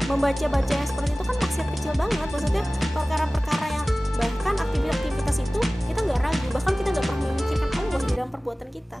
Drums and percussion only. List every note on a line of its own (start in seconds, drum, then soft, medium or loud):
0.02 snare loud
0.02 closed hi-hat loud
0.02 ride medium
0.02 cabasa soft
0.19 open hi-hat medium
0.19 cabasa soft
0.37 closed hi-hat loud
0.37 ride medium
0.37 cabasa soft
0.54 kick loud
0.54 closed hi-hat medium
0.63 cross-stick soft
0.72 snare loud
0.72 closed hi-hat loud
0.72 ride medium
0.72 cabasa soft
0.81 snare soft
0.89 cross-stick soft
0.89 open hi-hat medium
0.89 cabasa soft
0.98 cabasa medium
1.07 kick loud
1.07 closed hi-hat medium
1.07 ride medium
1.07 cabasa soft
1.16 cabasa soft
1.24 closed hi-hat medium
1.24 cabasa soft
1.33 cabasa medium
1.42 snare loud
1.42 closed hi-hat medium
1.42 ride medium
1.42 cabasa soft
1.59 cross-stick medium
1.59 open hi-hat medium
1.59 cabasa soft
1.68 cross-stick soft
1.77 closed hi-hat medium
1.77 ride medium
1.77 cabasa soft
1.94 kick loud
1.94 closed hi-hat medium
2.12 snare loud
2.12 closed hi-hat medium
2.12 ride medium
2.12 cabasa soft
2.21 cross-stick soft
2.29 open hi-hat medium
2.29 cabasa soft
2.38 cross-stick soft
2.38 cabasa medium
2.47 kick loud
2.47 closed hi-hat medium
2.47 ride medium
2.47 cabasa medium
2.56 cabasa soft
2.65 closed hi-hat medium
2.65 cabasa soft
2.73 cabasa medium
2.82 snare loud
2.82 closed hi-hat medium
2.82 ride medium
2.82 cabasa medium
3.00 open hi-hat medium
3.00 cabasa soft
3.17 closed hi-hat medium
3.17 ride medium
3.17 cabasa medium
3.35 kick loud
3.35 closed hi-hat medium
3.44 cross-stick soft
3.52 snare loud
3.52 closed hi-hat medium
3.52 ride medium
3.52 cabasa soft
3.61 snare soft
3.70 cross-stick soft
3.70 open hi-hat medium
3.70 cabasa soft
3.79 cabasa medium
3.87 kick loud
3.87 closed hi-hat medium
3.87 ride medium
3.87 cabasa soft
3.96 cabasa soft
4.05 closed hi-hat medium
4.05 cabasa soft
4.14 cabasa medium
4.23 snare loud
4.23 closed hi-hat loud
4.23 ride medium
4.23 cabasa medium
4.40 cross-stick medium
4.40 open hi-hat medium
4.40 cabasa soft
4.49 cross-stick soft
4.58 closed hi-hat medium
4.58 ride medium
4.58 cabasa medium
4.75 kick loud
4.75 closed hi-hat medium
4.93 snare loud
4.93 closed hi-hat medium
4.93 ride medium
4.93 cabasa medium
5.02 cross-stick soft
5.10 open hi-hat medium
5.10 cabasa soft
5.19 cross-stick soft
5.19 cabasa medium
5.28 kick loud
5.28 closed hi-hat medium
5.28 ride medium
5.28 cabasa medium
5.37 cabasa soft
5.46 closed hi-hat medium
5.46 cabasa soft
5.54 cabasa medium
5.63 snare loud
5.63 closed hi-hat loud
5.63 ride medium
5.63 cabasa medium
5.81 open hi-hat medium
5.81 cabasa soft
5.98 closed hi-hat medium
5.98 ride medium
5.98 cabasa medium
6.15 kick loud
6.15 closed hi-hat medium
6.25 cross-stick soft
6.33 snare loud
6.33 closed hi-hat loud
6.33 ride medium
6.33 cabasa medium
6.42 snare soft
6.51 cross-stick soft
6.51 open hi-hat medium
6.51 cabasa soft
6.60 cabasa medium
6.68 kick loud
6.68 closed hi-hat loud
6.68 ride medium
6.68 cabasa medium
6.77 cabasa soft
6.86 closed hi-hat medium
6.86 cabasa soft
6.95 cabasa medium
7.03 snare loud
7.03 closed hi-hat loud
7.03 ride medium
7.03 cabasa medium
7.21 open hi-hat medium
7.21 cabasa soft
7.30 cross-stick soft
7.38 closed hi-hat loud
7.38 ride medium
7.38 cabasa medium
7.56 kick loud
7.56 closed hi-hat medium
7.73 snare loud
7.73 closed hi-hat loud
7.73 ride medium
7.73 cabasa medium
7.82 cross-stick soft
7.91 open hi-hat medium
7.91 cabasa soft
8.00 cross-stick soft
8.00 cabasa medium
8.08 kick loud
8.08 closed hi-hat loud
8.08 ride medium
8.08 cabasa medium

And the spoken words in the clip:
Membaca-baca yang seperti itu kan maksiat kecil banget. Maksudnya perkara-perkara yang bahkan aktivitas-aktivitas itu kita nggak ragu. Bahkan kita nggak pernah memikirkan Allah di dalam perbuatan kita.